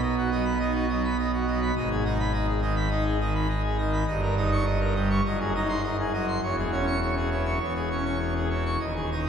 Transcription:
pipe organ
Already playing: B1 B2
0.03 D#5
0.17 F#4
0.32 F#3 D#5
0.45 B5
0.60 D#4 D#5
0.74 F#4
0.88 F#3 D#5
1.04 B5
1.18 D#5
1.33 F#4
1.47 F#3 D#5
1.62 B5
1.76 G#1 G#2 D#5
1.91 G#4
2.05 D#4 D#5
2.19 B5
2.33 D#5
2.47 G#4
2.62 D#3 D#5
2.76 B5
2.91 D#4 D#5
3.06 G#4
3.20 D#3 D#5
3.34 B5
3.49 D#5
3.64 G#4
3.78 D#3 D#5
3.93 B5
4.07 G1 G2 D#5
4.22 A#4
4.37 D#4 D#5
4.52 C#6
4.66 D#5
4.81 A#4
4.95 G3 D#5
5.10 C#6
5.26 F#1 F#2 D#5
5.40 G#4
5.55 D#4 D#5
5.69 C6
5.83 D#5
6.00 G#4
6.13 F#3 D#5
6.28 C6
6.43 E1 E2 C#5
6.58 G#4
6.72 C#4 C#5
6.87 C#6
7.02 C#5
7.16 G#4
7.31 E3 C#5
7.46 C#6
7.60 E1 E2 C#5
7.76 G#4
7.91 C#4 C#5
8.05 C#6
8.21 C#5
8.35 G#4
8.50 E3 C#5
8.66 C#6
8.80 D#1 D#2 D#5
8.95 G#4
9.12 D#4 D#5

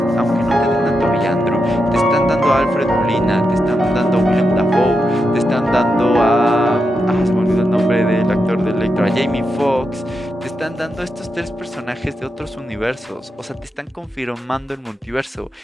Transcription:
grand piano
Already playing: A#0 A#1 F3 A#3 C#4 A#4 C5 F5 A#5 C6
0.03 A#0 A#1
0.28 F3 A#3 C#4
0.51 A#0 A#1 G#4 F5 G#5
0.78 F3 A#3 C#4
1.01 A#0 A#1 A#4 F5 A#5
1.28 F3 A#3 C#4
1.52 A#0 A#1
1.75 F3 A#3 C#4
1.96 A#0 A#1 C#5 A#5 C#6
2.21 F3 A#3 C#4
2.42 A#0 A#1 C5 C6
2.67 F3 A#3 C#4
2.88 A#0 A#1 A#4 F#5 A#5
3.13 F#3 A#3 D#4
3.36 A#0 A#1
3.59 F#3 A#3 D#4
3.79 A#0 A#1 F#4 D#5 F#5
4.04 F#3 A#3 D#4
4.25 A#0 A#1 F#4 D#5 F#5
4.51 F#3 A#3 D#4
4.72 A#0 A#1 G#4 F5 G#5
4.98 F3 A#3 D4
5.21 A#0 A#1
5.45 F3 A#3 D4
5.66 A#0 A#1 A#4 F5 A#5
5.92 F3 A#3 D4
6.15 A#0 A#1 G#4 F5 G#5
6.42 F3 A#3 D4
6.66 A#0 A#1 F#4 D#5 F#5
6.94 F#3 A#3 D#4
7.21 A#0 A#1
7.49 F#3 A#3 D#4
7.74 A#0 A#1 D#4 A#4 D#5
8.04 F#3 A#3 D#4
8.34 A#0 A#1
8.65 F#3 A#3 D#4
8.95 A#1 F2 F3 A#3 C#4 F4 A#4

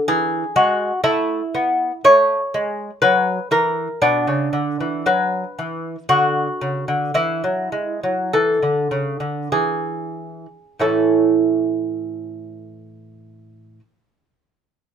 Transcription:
lute
0.08 E3 G#4
0.56 G#3 F#4
1.04 A3 E4
1.55 B3
2.04 A3 C#5
2.54 G#3
3.02 F#3 B4
3.51 E3 A#4
4.02 B2 D4
4.27 C#3
4.53 D3
4.80 E3
5.06 F#3 B4
5.59 E3
6.09 D3 F#4
6.61 C#3
6.88 D3
7.14 E3 E4
7.44 F#3
7.72 G#3
8.03 F#3
8.33 E3 A4
8.62 D3
8.91 C#3
9.20 D3
9.52 E3 G#4
10.80 A2 E3 C#4 E4 A4

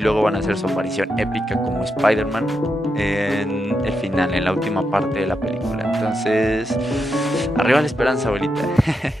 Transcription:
grand piano
Already playing: D5
0.22 E3
0.44 F#3
0.66 C#3 E5
1.10 A#2 F#5
1.32 G5
1.54 B2 F#5
1.75 E5
1.96 C#3 D5
2.18 C#5
2.40 D3 B4
2.62 E3
2.84 D3
3.27 C#3 A4
3.49 B4
3.70 B2 C#5
3.92 D5
4.13 C#3 C#5
4.35 D3
4.56 E3 B4
4.77 D3
4.99 C#3 C#5
5.42 B2 D5
5.63 A2
5.84 A#2 E5
6.05 F#5
6.27 E5
6.70 B2 D5
6.91 C#3
7.12 D3 C#5
7.34 E3
7.56 B2 B4
7.98 C3 G#4
8.41 D3 A4
8.62 F3

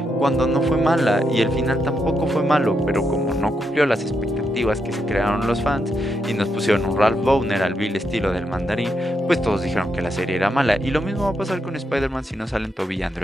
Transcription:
french horn
Already playing: D#4
0.06 C3 E3 E4 C5
1.03 G4 A#4
1.53 G4
1.97 C#3 F3 F4 C#5
2.48 D#4
2.98 C#4 G#4
3.48 F4
3.90 A#2 G3 G4
3.94 D#4
4.81 C#4 F4
5.28 A#3
5.73 D#4 G4
6.25 C#4
8.00 C3 F3 C4 C5
10.25 E3
11.90 E3

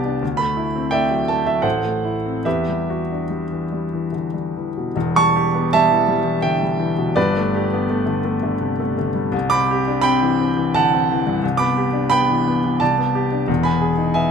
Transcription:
grand piano
Already playing: C2 B3 G4 D5 A5
0.05 D4
0.22 D2
0.37 A3 B5
0.57 E4
0.75 C4
0.91 A3 D5 E5 G5
1.10 F#3
1.28 A3 A5
1.46 F#3 E5
1.62 A1 A4 C5 F#5
1.84 A3
2.05 E4
2.26 C4
2.45 E2 G4 B4 E5
2.69 G3
2.90 F#4
3.12 D4
3.30 G3
3.52 E3
3.72 G3
3.93 E3
4.12 D3
4.34 G3
4.57 E3
4.77 B2
4.96 E1 E2
5.16 G3 A5 C#6
5.36 G4
5.55 B3
5.73 G3 E5 A5
5.91 E3
6.08 G3
6.24 E3
6.42 D3 E5 G5
6.62 G3
6.80 E3
6.98 B2
7.16 G1 G2 B4 D5
7.37 A3
7.55 G4
7.73 B3
7.90 A3
8.06 D3
8.25 A3
8.43 D3
8.61 C3
8.80 A3
8.98 D3
9.15 G3
9.32 C2
9.50 C4 B5 D6
9.71 G4
9.88 D4
10.01 C4 G5 B5
10.22 E3
10.41 C4
10.57 E3
10.74 D3 F#5 A5
10.94 C4
11.12 E3
11.27 G2
11.44 C2
11.57 B3 B5 D6
11.77 G4
11.93 D4
12.10 B3 G5 B5
12.30 E3
12.48 B3
12.64 E3
12.80 C2 D5 A5
12.98 B3
13.15 G4
13.32 D4
13.48 E1 E2
13.63 B3 G#5 B5
13.81 G#4
13.97 D#4
14.14 B3 E5 G#5

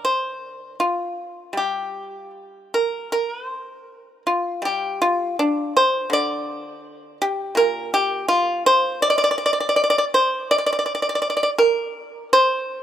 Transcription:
pipa
Already playing: D3
0.05 C5
0.80 F4
1.53 G3
1.57 G4
2.74 A#4
3.12 A#4
3.32 B4
3.45 C5
4.27 F4
4.62 G3 G4
5.02 F4
5.39 D4
5.77 C5
6.10 D3 D5
7.22 G4
7.55 A#2 A#4
7.94 G4
8.28 F4
8.66 C5
9.02 D5
9.10 D5
9.18 D5
9.24 D5
9.31 D5
9.38 D5
9.46 D5
9.53 D5
9.60 D5
9.69 D5
9.76 D5
9.84 D5
9.90 D5
9.98 D5
10.14 C5
10.51 D5
10.58 D5
10.66 D5
10.73 D5
10.79 D5
10.86 D5
10.95 D5
11.02 D5
11.09 D5
11.15 D5
11.22 D5
11.30 D5
11.37 D5
11.43 D5
11.58 A#4
12.33 C5

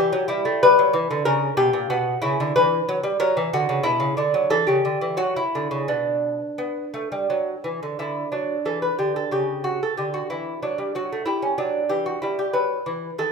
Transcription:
lute
Already playing: E3 G4
0.13 F#3
0.28 G3 E4
0.45 A3
0.63 G3 B4
0.79 F#3
0.93 E3
1.11 D3
1.25 C#3 A#4
1.57 B2 G4
1.73 A#2
1.90 B2 F#4
2.22 C#3 E4
2.40 D3
2.56 E3 B4
2.89 F#3
3.04 G3
3.20 F#3 A#4
3.37 E3
3.53 D3 F#4
3.69 C#3
3.83 B2 E4
4.00 C#3
4.17 D3 D4
4.34 F#3
4.50 E3 A4
4.67 C#3 G4
4.85 D3
5.01 E3
5.17 F#3 F#4
5.36 E4
5.55 D3
5.71 C#3
5.88 B2 D4
6.58 B3
6.94 A3
7.12 G3
7.30 F#3
7.64 E3
7.83 D3
7.99 D3 E4
8.32 F#3 D4
8.65 E3 A4
8.82 B4
8.99 D3 G4
9.16 A4
9.31 C#3 G4
9.64 F#4
9.83 A4
9.97 D3 G4
10.14 F#4
10.30 E3 E4
10.63 F#3 D4
10.78 G3
10.95 F#3 F#4
11.12 A3
11.26 G3 E4
11.42 C#4
11.58 F#3 D4
11.89 E3 G4
12.06 F#4
12.22 G3 E4
12.39 G4
12.53 F#3 B4
12.86 E3
13.18 D#3 A4

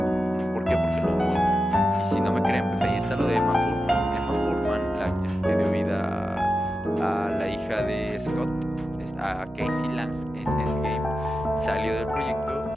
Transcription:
grand piano
Already playing: E2 F#3 B4 C#5 D#5
0.00 B3 D#4 F#4
0.66 E2 E5
1.03 F#3 B3 D#4 G#4
1.20 F#5
1.35 G#5
1.73 G2 A5
2.11 F#3 B3 D4 A4
2.45 G5
2.81 A#1 F5
3.19 F3 C4 D4 A4
3.36 A5
3.55 G5
3.89 C#2 F5
4.29 F3 C4 D#4 G#4
4.65 D#5
5.05 F#2
5.43 E3 A#3 D#4 G#4 C#5
6.37 G#5
6.85 E3 A#3 D#4 G#4
7.29 E5
7.76 B1 D#5
8.26 D#3 B3 D#4 A#4
9.60 D#3 B3 D#4 A#4 D#5 B5
9.66 D#6 A#6
10.46 D2 A5
10.66 A3 E5
10.84 A5
11.05 A3 G5
11.25 A5
11.45 A3 E5
11.65 A5
11.86 A3 E5
12.08 F#5 A5
12.14 E6 D7
12.27 A3 E5
12.48 E6
12.66 A3 E5

